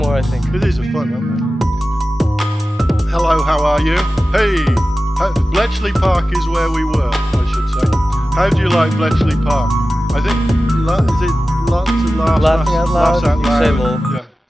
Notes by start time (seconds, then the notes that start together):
Already playing: G#1 G#2 B2 D#3 G#3 A#3
0.03 G#2, closed hi-hat
0.23 B2, open hi-hat
0.43 D#3, closed hi-hat
0.62 G#1, kick
0.82 A#3
1.02 G#3
1.22 D#3
1.41 B2
1.61 G#1 B5, kick, closed hi-hat
1.81 C#6, closed hi-hat
2.01 B5, closed hi-hat
2.20 G#2, kick, closed hi-hat
2.40 D#6, clap, closed hi-hat
2.60 closed hi-hat
2.79 G#1 E6, kick, closed hi-hat
2.89 G#2, kick
2.99 G#1, closed hi-hat
3.19 B5, closed hi-hat
3.39 C#6, closed hi-hat
3.58 B5, closed hi-hat
3.78 G#1, closed hi-hat
3.98 D#6, clap, closed hi-hat
4.18 G#1, kick, closed hi-hat
4.37 E6, closed hi-hat
4.57 D#6, closed hi-hat
4.67 D#2, kick
4.77 G#1 B5, kick, closed hi-hat
4.97 C#6, closed hi-hat
5.16 B5, closed hi-hat
5.36 G#1, kick, closed hi-hat
5.56 D#6, clap, closed hi-hat
5.66 B1
5.76 closed hi-hat
5.95 G#1 E6, kick, closed hi-hat
6.05 G#1, kick
6.15 G#1, closed hi-hat
6.35 B5, closed hi-hat
6.55 C#6, open hi-hat
6.74 B5, closed hi-hat
6.94 G#1, kick, closed hi-hat
7.13 D#6, clap, closed hi-hat
7.33 G#1, kick, closed hi-hat
7.53 E6, closed hi-hat
7.73 D#6, closed hi-hat
7.79 G#2, kick, closed hi-hat
7.86 closed hi-hat
7.93 G#1 G#2 B5, kick, closed hi-hat
8.12 B2 C#6, closed hi-hat
8.32 D#3 B5, closed hi-hat
8.51 G#2, kick, closed hi-hat
8.71 A#3 D#6, clap, closed hi-hat
8.91 G#3, closed hi-hat
9.11 G#1 D#3 E6, kick, closed hi-hat
9.21 G#2, kick
9.31 G#1 B2, closed hi-hat
9.50 G#2 B5, closed hi-hat
9.70 B2 C#6, closed hi-hat
9.90 D#3 B5, closed hi-hat
10.09 G#1, closed hi-hat
10.29 A#3 D#6, clap, closed hi-hat
10.49 G#1 G#3, kick, closed hi-hat
10.69 D#3 E6, closed hi-hat
10.88 B2 D#6, closed hi-hat
10.99 D#2, kick
11.08 G#1 G#2 B5, kick, closed hi-hat
11.28 B2 C#6, closed hi-hat
11.48 D#3 B5, closed hi-hat
11.67 G#1, kick, closed hi-hat
11.87 A#3 D#6, clap, closed hi-hat
11.97 B1
12.07 G#3, closed hi-hat
12.27 G#1 D#3 E6, kick, closed hi-hat
12.37 G#1, kick
12.46 G#1 B2, closed hi-hat
12.66 G#2 B5, closed hi-hat
12.86 B2 C#6, open hi-hat
13.06 D#3 B5, closed hi-hat
13.25 G#1, kick, closed hi-hat
13.45 A#3 D#6, clap, closed hi-hat
13.65 G#1 G#3, kick, closed hi-hat
13.85 D#3 E6
14.04 B2 D#6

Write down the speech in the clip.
more, I think. These are fun, aren't they? Hello, how are you? Hey, Bletchley Park is where we were, I should say. How do you like Bletchley Park? I think is it lots of laughs, laughing out loud. Laughs out loud. Yeah.